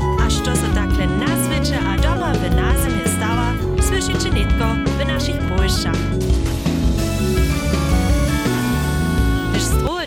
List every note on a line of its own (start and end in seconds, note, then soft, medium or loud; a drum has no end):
0.00 0.18 C#2 medium
0.00 0.12 F#4 medium
0.00 0.16 B5 loud
0.00 closed hi-hat medium
0.18 0.36 D2 medium
0.18 1.94 F#3 medium
0.18 1.94 A3 medium
0.18 0.42 C#4 medium
0.18 1.95 C#4 medium
0.18 1.95 E4 medium
0.18 0.36 A4 medium
0.18 kick medium
0.18 closed hi-hat medium
0.35 0.73 G#4 medium
0.35 closed hi-hat medium
0.45 0.71 D2 medium
0.55 0.78 E4 medium
0.55 snare medium
0.55 closed hi-hat medium
0.71 0.89 F#2 medium
0.71 1.27 F#4 medium
0.71 kick medium
0.71 closed hi-hat medium
0.90 1.02 D4 medium
0.90 kick medium
0.90 closed hi-hat medium
0.99 1.16 C#2 medium
1.08 1.31 D4 medium
1.08 closed hi-hat soft
1.26 1.52 B2 medium
1.26 1.64 C#4 medium
1.26 snare medium
1.26 closed hi-hat medium
1.44 1.55 B3 medium
1.44 closed hi-hat medium
1.53 1.78 D2 medium
1.62 1.85 C#4 medium
1.62 1.79 D4 medium
1.62 closed hi-hat medium
1.80 1.97 B1 medium
1.80 2.00 E4 medium
1.80 closed hi-hat medium
1.96 2.15 A1 medium
1.96 3.73 E3 medium
1.96 3.74 A3 medium
1.96 3.74 B3 medium
1.96 2.09 C#4 medium
1.96 2.18 C#4 medium
1.96 3.74 C#4 medium
1.96 kick medium
1.96 closed hi-hat medium
2.16 2.51 B3 medium
2.16 2.39 E4 medium
2.16 closed hi-hat medium
2.25 2.50 A1 medium
2.34 snare loud
2.34 closed hi-hat medium
2.51 2.69 C#2 medium
2.51 2.71 B3 medium
2.51 2.63 F#4 medium
2.51 kick medium
2.51 closed hi-hat medium
2.70 2.89 C#4 medium
2.70 2.93 E4 medium
2.70 kick medium
2.70 closed hi-hat medium
2.78 2.95 F#1 medium
2.87 3.60 E4 medium
2.87 snare soft
2.87 closed hi-hat medium
3.05 3.31 F#2 medium
3.05 3.17 C#4 medium
3.05 snare medium
3.05 closed hi-hat medium
3.24 3.47 E4 medium
3.24 closed hi-hat medium
3.33 3.58 A1 medium
3.43 closed hi-hat medium
3.59 3.77 F#1 medium
3.59 3.71 F#4 medium
3.59 closed hi-hat medium
3.76 3.95 E1 medium
3.76 5.53 F#3 medium
3.76 5.53 G#3 medium
3.76 5.54 B3 medium
3.76 4.00 C#4 medium
3.76 5.54 C#4 medium
3.76 3.98 G#4 medium
3.76 kick loud
3.76 closed hi-hat medium
3.96 4.33 F#4 medium
3.96 closed hi-hat medium
4.05 4.30 E1 medium
4.13 4.36 E4 medium
4.13 snare medium
4.13 closed hi-hat medium
4.31 4.49 G#1 medium
4.31 4.88 E4 medium
4.31 kick medium
4.31 closed hi-hat medium
4.49 4.61 C#4 medium
4.49 kick medium
4.49 closed hi-hat medium
4.59 4.76 C#2 medium
4.67 4.91 C#4 medium
4.67 closed hi-hat medium
4.86 5.11 C#2 medium
4.86 5.23 C#4 medium
4.86 snare medium
4.86 closed hi-hat medium
5.03 5.15 B3 medium
5.03 closed hi-hat medium
5.12 5.38 E1 medium
5.21 5.44 C#4 medium
5.21 5.41 D4 medium
5.21 closed hi-hat medium
5.40 5.57 E1 medium
5.40 5.57 E4 medium
5.40 closed hi-hat medium
5.56 5.74 F#1 medium
5.56 7.33 E3 medium
5.56 7.34 G#3 medium
5.56 7.34 A3 medium
5.56 5.69 C#4 medium
5.56 7.34 C#4 medium
5.56 5.77 F#4 medium
5.56 kick medium
5.56 closed hi-hat medium
5.75 5.98 E4 medium
5.75 6.12 E4 medium
5.75 closed hi-hat medium
5.85 6.10 F#1 medium
5.93 snare loud
5.93 closed hi-hat medium
6.11 6.28 B1 medium
6.11 6.23 F#4 medium
6.11 closed hi-hat medium
6.30 6.53 E4 medium
6.30 kick medium
6.30 closed hi-hat medium
6.39 6.56 E1 medium
6.48 closed hi-hat medium
6.65 6.91 E2 medium
6.65 6.77 C#4 medium
6.65 snare medium
6.65 closed hi-hat medium
6.83 7.07 E4 medium
6.83 kick medium
6.83 closed hi-hat medium
6.93 7.18 F#1 medium
7.02 closed hi-hat medium
7.19 7.37 C#2 medium
7.19 7.31 F#4 medium
7.19 closed hi-hat soft
7.36 7.55 D2 medium
7.36 9.13 E3 medium
7.36 9.13 F#3 medium
7.36 9.14 A3 medium
7.36 7.60 C#4 medium
7.36 9.14 C#4 medium
7.36 7.57 E4 medium
7.36 kick medium
7.36 closed hi-hat medium
7.56 7.75 D4 medium
7.56 snare soft
7.56 closed hi-hat medium
7.64 7.90 D2 medium
7.73 7.91 C#4 medium
7.73 7.96 E4 medium
7.73 snare loud
7.73 closed hi-hat medium
7.92 8.09 F#2 medium
7.92 8.12 B3 medium
7.92 kick medium
7.92 closed hi-hat medium
8.09 8.21 D4 medium
8.09 8.31 D4 medium
8.09 kick medium
8.09 closed hi-hat medium
8.18 8.35 C#2 medium
8.27 8.51 D4 medium
8.27 8.49 E4 medium
8.27 closed hi-hat medium
8.45 8.71 B2 medium
8.45 8.82 F#4 medium
8.45 snare medium
8.45 closed hi-hat medium
8.63 8.75 B3 medium
8.63 closed hi-hat medium
8.72 8.98 D2 medium
8.81 9.05 C#4 medium
8.81 9.75 F#4 medium
8.81 closed hi-hat medium
9.00 9.17 E2 medium
9.00 closed hi-hat medium
9.15 9.35 A1 medium
9.15 9.88 E3 medium
9.15 9.88 A3 medium
9.15 9.88 B3 medium
9.15 9.29 C#4 medium
9.15 9.88 C#4 medium
9.15 kick medium
9.15 closed hi-hat medium
9.36 9.59 E4 medium
9.36 closed hi-hat medium
9.45 9.70 A1 medium
9.54 snare loud
9.54 closed hi-hat medium
9.72 9.88 C#2 medium
9.72 9.83 F#4 medium
9.72 9.88 A4 medium
9.72 kick medium
9.72 closed hi-hat medium